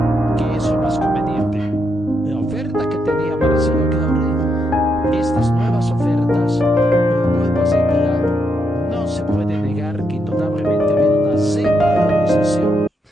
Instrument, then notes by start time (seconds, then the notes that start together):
grand piano
Already playing: A#1 A#2 D#3 G3 A#3 D#4 F4 G4 A#4 D#5 F5
0.28 G3
0.64 D#3 D#5
0.83 F5
1.01 G3 G5
1.38 G#2
1.73 D#3
2.07 C4
2.42 D#3
2.75 D#4 G#4
3.08 D#3 A#4
3.41 D#2 G4 C5
3.74 D#3
4.08 C4
4.40 D#3
4.72 D#4 G#5
5.04 D#3 C5
5.36 A#2
5.68 F3
6.00 D4
6.29 F3 A#4
6.61 F4 D5
6.77 C5
6.92 F3 C5
7.24 F2
7.56 F3 D5
7.72 D#5
7.89 D4 D5
8.23 F3 A#4
8.58 F4
8.93 F3
9.29 G#2
9.65 D#3
9.99 F3
10.32 D#3 C5
10.65 G#3 D#5
10.80 D5
10.97 D#3 D5
11.33 G#2
11.64 D#3 D#5
11.80 F5
11.96 F3 D#5
12.02 F5
12.09 D#5
12.29 D#3 C5
12.63 G#3